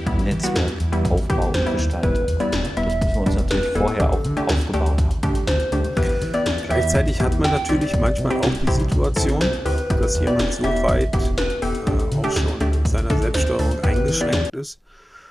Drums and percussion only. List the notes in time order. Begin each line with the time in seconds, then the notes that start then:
0.07 kick, closed hi-hat
0.19 closed hi-hat
0.31 closed hi-hat
0.43 closed hi-hat
0.56 snare, closed hi-hat
0.68 closed hi-hat
0.80 closed hi-hat
0.93 closed hi-hat
1.05 kick, closed hi-hat
1.17 closed hi-hat
1.30 kick, closed hi-hat
1.42 closed hi-hat
1.54 snare, closed hi-hat
1.67 closed hi-hat
1.79 closed hi-hat
1.91 closed hi-hat
2.03 kick, closed hi-hat
2.16 closed hi-hat
2.28 closed hi-hat
2.40 closed hi-hat
2.52 snare, closed hi-hat
2.65 closed hi-hat
2.77 closed hi-hat
2.90 closed hi-hat
3.01 kick, closed hi-hat
3.14 closed hi-hat
3.26 kick, closed hi-hat
3.38 closed hi-hat
3.51 snare, closed hi-hat
3.63 closed hi-hat
3.75 closed hi-hat
3.88 closed hi-hat
4.00 kick, closed hi-hat
4.12 closed hi-hat
4.25 closed hi-hat
4.37 closed hi-hat
4.49 snare, closed hi-hat
4.61 closed hi-hat
4.74 closed hi-hat
4.86 closed hi-hat
4.98 kick, closed hi-hat
5.11 closed hi-hat
5.23 kick, closed hi-hat
5.35 closed hi-hat
5.47 snare, closed hi-hat
5.60 closed hi-hat
5.72 closed hi-hat
5.84 closed hi-hat
5.97 kick, closed hi-hat
6.09 closed hi-hat
6.22 closed hi-hat
6.34 closed hi-hat
6.46 snare, closed hi-hat
6.58 closed hi-hat
6.71 closed hi-hat
6.83 closed hi-hat
6.95 kick, closed hi-hat
7.08 closed hi-hat
7.20 kick, closed hi-hat
7.32 closed hi-hat
7.44 snare, closed hi-hat
7.57 closed hi-hat
7.69 closed hi-hat
7.81 closed hi-hat
7.93 kick, closed hi-hat
8.06 closed hi-hat
8.18 closed hi-hat
8.30 closed hi-hat
8.43 snare, closed hi-hat
8.55 closed hi-hat
8.67 kick, closed hi-hat
8.80 closed hi-hat
8.92 kick, closed hi-hat
9.04 closed hi-hat
9.16 kick, closed hi-hat
9.29 closed hi-hat
9.41 snare, closed hi-hat
9.53 closed hi-hat
9.66 open hi-hat
9.78 closed hi-hat
9.90 kick, closed hi-hat
10.03 closed hi-hat
10.15 closed hi-hat
10.27 closed hi-hat
10.39 snare, closed hi-hat
10.52 closed hi-hat
10.64 closed hi-hat
10.76 closed hi-hat
10.88 kick, closed hi-hat
11.01 closed hi-hat
11.13 kick, closed hi-hat
11.25 closed hi-hat
11.38 snare, closed hi-hat
11.50 closed hi-hat
11.62 open hi-hat
11.75 closed hi-hat
11.87 kick, closed hi-hat
11.99 closed hi-hat
12.12 closed hi-hat
12.24 closed hi-hat
12.36 snare, closed hi-hat
12.48 closed hi-hat
12.60 closed hi-hat
12.73 closed hi-hat
12.85 kick, closed hi-hat
12.98 closed hi-hat
13.10 kick, closed hi-hat
13.22 closed hi-hat
13.34 snare, closed hi-hat
13.47 closed hi-hat
13.59 open hi-hat
13.71 closed hi-hat
13.84 kick, closed hi-hat
13.96 closed hi-hat
14.08 closed hi-hat
14.20 closed hi-hat
14.32 snare, closed hi-hat
14.45 closed hi-hat